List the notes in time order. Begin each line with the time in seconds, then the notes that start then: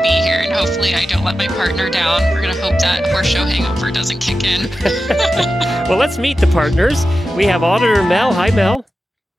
Already playing: E3 A#3 C4 D4 G4 E5
0.07 E2 C3 A#3 D4 E4, kick, hi-hat pedal, ride
0.45 D5
0.59 F2 C3 A#3 D4 E4, kick, ride
0.63 A#4
0.79 E2
0.95 C2, ride
1.11 G2 C3 A#3 D4 E4, kick, hi-hat pedal
1.40 C5
1.45 E3 C4 D4 A#4, muted upright bass stroke, snare, ride
1.54 A4
1.64 E2 C3 E3 A#3 C4 D4 E4 G4 A#4, kick, ride
1.78 B4
1.91 C5
2.06 D5
2.17 D2 C3 A#3 D4 E4 E5, kick, hi-hat pedal, ride
2.31 G4
2.42 A#4
2.53 ride
2.58 D5
2.69 E2 C3 A#3 D4 E4 E5, kick
2.83 C5
2.97 D5
3.06 ride
3.12 C5
3.21 C2 C3 A#3 D4 E4 A#4, kick, hi-hat pedal, ride
3.37 D4
3.56 F3 G3 A3 B3 D4 F4 G4 A4, snare
3.74 B1 G3 B3 F4 A4, kick, ride
4.26 G1 G3 B3 F4 A4, kick, hi-hat pedal, ride
4.63 ride
4.80 D2 G3 B3 F4 A4 B4, kick, ride
4.95 C5
5.08 D5
5.21 E5
5.32 B1 G3 B3 F4 A4 F5, kick, hi-hat pedal, ride
5.65 F3 B3 D4 E4 G#4
5.69 G#4
5.85 E2 E3 D4 F4 G#4, kick, ride
6.37 D2 E3 D4 F4 G#4, kick, hi-hat pedal, ride
6.53 B1
6.71 G#1, kick, ride
6.89 E2 E3 F3 D4 E4 F4 G#4, kick, ride
7.24 F3 B3 D4 E4 G#4, muted upright bass stroke, snare
7.42 B2 E3 F3 D4 E4 F4 G#4 B4, kick, hi-hat pedal, ride
7.78 B5, ride
7.92 A2 G3 C4 E4 A4, kick, ride
7.97 C4 E4 A5
8.29 C5, snare
8.46 G2 A2 G3 C4 E4 E5, kick, hi-hat pedal, ride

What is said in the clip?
be here, and hopefully, I don't let my partner down. We're gonna hope that horse show hangover doesn't kick in. Well, let's meet the partners. We have Auditor Mel. Hi, Mel.